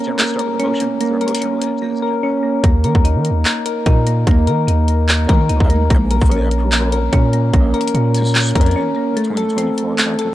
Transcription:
0.00 0.18 A#3 medium
0.00 0.58 C#4 medium
0.00 0.38 A#4 medium
0.19 0.79 A#3 medium
0.19 clap loud
0.19 closed hi-hat medium
0.39 1.20 A#4 medium
0.39 closed hi-hat medium
0.59 1.40 C#4 loud
0.59 closed hi-hat medium
0.80 1.00 A#3 medium
0.80 closed hi-hat medium
1.01 1.81 A#3 medium
1.01 closed hi-hat medium
1.21 2.01 A#4 medium
1.21 closed hi-hat soft
1.28 closed hi-hat medium
1.35 closed hi-hat medium
1.41 2.22 C#4 medium
1.41 closed hi-hat medium
1.62 closed hi-hat medium
1.82 2.42 A#3 medium
2.02 2.64 A#4 medium
2.23 2.64 C#4 loud
2.43 2.62 A#3 medium
2.63 2.86 D#2 loud
2.63 3.44 A#3 medium
2.63 kick loud
2.63 closed hi-hat medium
2.84 2.94 D#3 loud
2.84 3.64 A#4 medium
2.84 closed hi-hat medium
2.95 3.17 D#2 loud
2.95 kick medium
3.04 3.85 D#4 medium
3.04 closed hi-hat medium
3.15 3.32 D#3 loud
3.25 closed hi-hat medium
3.30 3.45 D#2 loud
3.45 4.06 A#3 medium
3.45 clap loud
3.45 closed hi-hat medium
3.66 4.46 A#4 medium
3.66 closed hi-hat medium
3.86 4.25 A#2 loud
3.86 4.66 D#4 medium
3.86 kick loud
3.86 closed hi-hat medium
4.07 4.26 A#3 medium
4.07 closed hi-hat medium
4.27 4.49 D#2 loud
4.27 5.08 A#3 medium
4.27 kick loud
4.27 closed hi-hat medium
4.47 4.67 D#3 loud
4.47 5.28 A#4 medium
4.47 closed hi-hat medium
4.67 5.27 D#2 loud
4.67 5.48 D#4 medium
4.67 closed hi-hat medium
4.88 closed hi-hat medium
5.09 5.69 A#3 medium
5.09 clap loud
5.09 closed hi-hat medium
5.29 5.51 D#3 loud
5.29 5.91 A#4 medium
5.29 kick loud
5.29 closed hi-hat medium
5.49 5.60 C#2 loud
5.49 5.90 D#4 medium
5.49 closed hi-hat medium
5.60 5.89 D#2 loud
5.60 kick medium
5.70 5.90 A#3 medium
5.70 closed hi-hat medium
5.90 6.20 A#1 loud
5.90 6.71 A#3 medium
5.90 kick loud
5.90 closed hi-hat medium
6.11 6.91 A#4 medium
6.11 closed hi-hat medium
6.22 7.09 A#1 loud
6.22 kick medium
6.31 7.11 C#4 medium
6.31 closed hi-hat medium
6.51 closed hi-hat medium
6.72 7.32 A#3 medium
6.72 clap loud
6.72 closed hi-hat medium
6.92 7.73 A#4 medium
6.92 closed hi-hat medium
7.12 7.52 A#2 loud
7.12 7.93 C#4 loud
7.12 kick loud
7.12 closed hi-hat medium
7.33 7.52 A#3 medium
7.33 closed hi-hat medium
7.53 7.73 A#1 loud
7.53 8.34 A#3 medium
7.53 kick loud
7.53 closed hi-hat medium
7.74 8.54 A#4 medium
7.74 closed hi-hat soft
7.81 closed hi-hat medium
7.88 closed hi-hat medium
7.94 8.53 A#2 loud
7.94 8.75 C#4 medium
7.94 closed hi-hat medium
8.14 closed hi-hat medium
8.35 8.95 A#3 medium
8.35 clap loud
8.35 closed hi-hat medium
8.41 closed hi-hat medium
8.46 closed hi-hat soft
8.51 closed hi-hat soft
8.55 8.75 F2 loud
8.55 9.17 A#4 medium
8.55 kick loud
8.55 closed hi-hat medium
8.61 closed hi-hat medium
8.66 closed hi-hat medium
8.71 closed hi-hat soft
8.76 9.17 C#4 loud
8.96 9.17 A#3 medium
9.17 9.97 A3 medium
9.17 closed hi-hat medium
9.37 10.18 A4 medium
9.37 closed hi-hat medium
9.58 10.33 C4 medium
9.58 closed hi-hat medium
9.78 closed hi-hat medium
9.98 10.33 A3 medium
9.98 clap loud
9.98 closed hi-hat medium
10.19 10.33 A4 medium
10.19 closed hi-hat medium

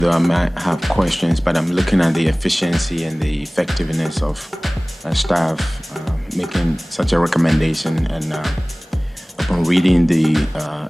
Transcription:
0.01 closed hi-hat soft
0.12 open hi-hat loud
0.12 shaker medium
0.24 cross-stick medium
0.24 closed hi-hat medium
0.24 shaker soft
0.36 kick loud
0.36 closed hi-hat medium
0.36 shaker soft
0.60 open hi-hat loud
0.60 shaker medium
0.72 cross-stick medium
0.72 closed hi-hat soft
0.72 shaker soft
0.83 kick loud
0.83 clap loud
0.83 closed hi-hat medium
0.83 shaker soft
0.96 kick medium
1.07 open hi-hat loud
1.07 shaker medium
1.20 closed hi-hat medium
1.20 shaker soft
1.31 kick loud
1.31 closed hi-hat medium
1.31 shaker soft
1.55 open hi-hat loud
1.55 shaker medium
1.67 closed hi-hat medium
1.67 shaker soft
1.79 kick loud
1.79 clap loud
1.79 closed hi-hat medium
1.79 shaker soft
1.91 closed hi-hat soft
2.03 open hi-hat loud
2.03 shaker medium
2.15 cross-stick medium
2.15 closed hi-hat medium
2.15 shaker soft
2.26 kick loud
2.26 closed hi-hat medium
2.26 shaker soft
2.50 open hi-hat loud
2.50 shaker medium
2.62 cross-stick medium
2.62 closed hi-hat soft
2.62 shaker soft
2.74 kick loud
2.74 clap loud
2.74 closed hi-hat medium
2.74 shaker soft
2.98 open hi-hat loud
2.98 shaker medium
3.10 closed hi-hat medium
3.10 shaker soft
3.22 kick loud
3.22 closed hi-hat medium
3.22 shaker soft
3.45 open hi-hat loud
3.45 shaker medium
3.58 closed hi-hat medium
3.58 shaker soft
3.69 kick loud
3.69 clap loud
3.69 closed hi-hat medium
3.69 shaker soft
3.82 closed hi-hat soft
3.93 open hi-hat loud
3.93 shaker medium
4.05 cross-stick medium
4.05 closed hi-hat medium
4.05 shaker soft
4.17 kick loud
4.17 closed hi-hat medium
4.17 shaker soft
4.29 closed hi-hat soft
4.41 open hi-hat loud
4.41 shaker medium
4.53 cross-stick medium
4.53 closed hi-hat soft
4.53 shaker soft
4.64 kick loud
4.64 clap loud
4.64 closed hi-hat medium
4.64 shaker soft
4.77 kick medium
4.88 open hi-hat loud
4.88 shaker medium
5.01 closed hi-hat soft
5.01 shaker soft
5.12 kick loud
5.12 closed hi-hat medium
5.12 shaker soft
5.24 cross-stick medium
5.36 open hi-hat loud
5.36 shaker medium
5.48 closed hi-hat soft
5.48 shaker soft
5.60 kick loud
5.60 clap loud
5.60 closed hi-hat medium
5.60 shaker soft
5.72 closed hi-hat soft
5.83 open hi-hat loud
5.83 shaker medium
5.96 cross-stick medium
5.96 closed hi-hat soft
5.96 shaker soft
6.07 kick loud
6.07 closed hi-hat medium
6.07 shaker soft
6.31 open hi-hat loud
6.31 shaker medium
6.43 cross-stick medium
6.43 closed hi-hat soft
6.43 shaker soft
6.55 kick loud
6.55 clap loud
6.55 closed hi-hat medium
6.55 shaker soft
6.79 open hi-hat loud
6.79 shaker medium
6.91 closed hi-hat soft
6.91 shaker soft
7.03 kick loud
7.03 closed hi-hat medium
7.03 shaker soft
7.26 open hi-hat loud
7.26 shaker medium
7.39 closed hi-hat soft
7.39 shaker soft
7.50 kick loud
7.50 clap loud
7.50 closed hi-hat medium
7.50 shaker soft
7.62 closed hi-hat soft
7.74 open hi-hat loud
7.74 shaker medium
7.86 cross-stick medium
7.86 closed hi-hat soft
7.86 shaker soft
7.98 kick loud
7.98 closed hi-hat medium
7.98 shaker soft
8.21 open hi-hat loud
8.21 shaker medium
8.34 cross-stick medium
8.34 closed hi-hat soft
8.34 shaker soft
8.45 kick loud
8.45 clap loud
8.45 closed hi-hat medium
8.45 shaker soft
8.58 kick medium
8.69 open hi-hat loud
8.69 shaker medium
8.81 closed hi-hat medium
8.81 shaker soft
8.93 kick loud
8.93 closed hi-hat medium
8.93 shaker soft
9.17 open hi-hat loud
9.17 shaker medium
9.29 closed hi-hat medium
9.29 shaker soft
9.41 kick loud
9.41 clap loud
9.41 closed hi-hat medium
9.41 shaker soft
9.53 closed hi-hat soft
9.64 open hi-hat loud
9.64 shaker medium
9.77 cross-stick medium
9.77 closed hi-hat medium
9.77 shaker soft
9.88 kick loud
9.88 closed hi-hat medium
9.88 shaker soft
10.12 open hi-hat loud
10.12 shaker medium
10.24 cross-stick medium
10.24 closed hi-hat medium
10.24 shaker soft
10.36 kick loud
10.36 clap loud
10.36 closed hi-hat medium
10.36 shaker soft
10.60 open hi-hat loud
10.60 shaker medium

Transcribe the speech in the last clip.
though I might have questions, but I'm looking at the efficiency and the effectiveness of uh, staff uh, making such a recommendation, and um, upon reading the uh,